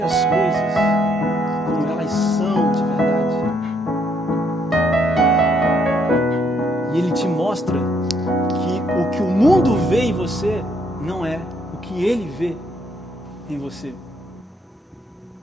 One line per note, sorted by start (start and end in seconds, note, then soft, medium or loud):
0.00 0.76 G#2 medium
0.00 0.30 E3 soft
0.00 0.31 G#3 soft
0.00 0.31 B3 soft
0.00 0.54 D#5 medium
0.00 0.32 E5 medium
0.00 2.56 G#5 medium
0.11 0.33 F#5 medium
0.30 1.03 E3 soft
0.30 1.03 G#3 soft
0.30 1.03 B3 soft
0.30 0.55 E5 medium
0.54 0.77 D#5 medium
0.76 2.10 G#2 medium
0.76 2.07 G#4 soft
0.76 2.07 E5 medium
1.21 1.65 E3 soft
1.21 1.65 G#3 soft
1.21 1.65 B3 soft
1.66 2.37 E3 soft
1.66 2.38 G#3 soft
1.66 2.38 B3 soft
2.12 3.40 G#2 medium
2.56 2.97 E3 soft
2.56 2.97 G#3 soft
2.56 2.98 B3 soft
2.56 2.97 G#5 medium
2.99 3.34 E3 soft
2.99 3.34 G#3 soft
2.99 3.35 B3 medium
2.99 3.40 E5 medium
3.43 6.07 A2 medium
3.86 4.27 E3 soft
3.86 4.27 A3 soft
3.86 4.28 C#4 soft
4.28 5.00 E3 soft
4.28 5.00 A3 soft
4.28 5.00 C#4 soft
4.72 6.07 E2 medium
4.72 4.94 D#5 medium
4.93 5.18 E5 medium
5.17 5.61 E3 soft
5.17 5.61 A3 soft
5.17 5.62 C#4 medium
5.17 5.41 F#5 loud
5.39 5.61 E5 medium
5.62 6.01 E3 soft
5.62 6.01 A3 soft
5.62 6.02 C#4 medium
5.62 5.87 D#5 medium
5.86 6.11 C#5 medium
6.09 9.49 B2 medium
6.09 6.57 D#4 soft
6.09 8.23 B4 medium
6.58 7.09 B3 soft
6.58 7.09 C#4 soft
6.58 7.10 D#4 soft
7.11 8.03 B3 soft
7.11 8.03 C#4 soft
7.11 8.04 D#4 soft
7.68 9.45 F#2 medium
8.26 8.87 B3 soft
8.26 8.87 C#4 soft
8.26 8.87 D#4 soft
8.26 8.85 F#5 medium
8.88 9.40 B3 soft
8.88 9.40 C#4 soft
8.88 9.41 D#4 soft
8.88 9.49 D#5 medium
9.43 13.64 B1 soft
9.43 13.68 F#2 soft
9.51 13.72 C#3 soft
9.55 13.76 B3 soft
9.55 13.80 D#4 soft
9.63 13.84 F#4 soft